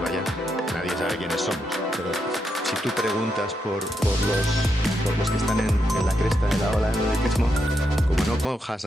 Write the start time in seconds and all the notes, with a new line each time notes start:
Already playing: G3 C4 E4 G4 A4 B4 A5, riser
0.06 C4 G4 A4 B4 E5, cross-stick, closed hi-hat
0.16 C4 E4 G4 B4
0.27 C4 G4 A4 B4 E5, kick, clap, closed hi-hat
0.37 C4 E4 G4 B4
0.48 closed hi-hat
0.59 C4 G4 A4 B4 E5, cross-stick
0.68 F#3 C4 D4 E4 F#4 B4 C5 E5, kick, clap, closed hi-hat
0.89 F#6, clap, closed hi-hat
0.99 C4 D4 E4 F#4 B4 C5 E5 F#6
1.10 kick, clap, closed hi-hat
1.30 C4 E4 F#4 B4, clap, closed hi-hat
1.52 kick, clap, closed hi-hat
1.62 C4 E4 F#4 B4
1.73 clap, closed hi-hat
1.83 C4 E4 F#4 B4
1.94 E6, kick, clap, closed hi-hat
2.03 C4 D4 E4 F#4 B4 C5 E5
2.15 clap, closed hi-hat
2.34 C4 E4 F#4 B4, kick, clap, closed hi-hat
2.46 D6, clap
2.56 clap, closed hi-hat
2.66 C4 D4 E4 F#4 B4 C5 E5, clap
2.77 kick, clap, closed hi-hat
2.88 clap
2.97 C4 E4 F#4 B4 C6, clap, closed hi-hat
3.09 clap
3.19 swell
3.81 closed hi-hat
3.87 closed hi-hat
3.92 closed hi-hat
3.97 closed hi-hat
4.02 A1 C3 A3 C4 G4 A4 B4 E5, kick, closed hi-hat, crash, downlifter
4.23 G6, closed hi-hat
4.34 C4 G4 A4 B4 E5 G6
4.44 closed hi-hat
4.65 kick, closed hi-hat
4.85 snare, closed hi-hat
5.06 closed hi-hat
5.27 E6, closed hi-hat
5.38 C4 G4 A4 B4 E5
5.48 C6, closed hi-hat
5.59 C6, cross-stick
5.69 kick, closed hi-hat
5.90 C6, closed hi-hat
6.00 C4 G4 A4 B4 E5 C6, kick
6.11 closed hi-hat
6.31 kick, cross-stick, closed hi-hat
6.52 snare, closed hi-hat
6.73 C4 G4 A4 B4 E5, kick, cross-stick, closed hi-hat
6.94 C4 G4 A4 B4 E5, closed hi-hat
7.15 closed hi-hat
7.25 C4 G4 A4 B4 E5, cross-stick
7.35 D2 E3 C4 D4 F#4 B4 C5 E5, kick, closed hi-hat
7.56 F#6, closed hi-hat
7.67 D4 F#4 B4 C5 E5 F#6
7.77 closed hi-hat
7.98 kick, closed hi-hat
8.19 snare, closed hi-hat
8.40 closed hi-hat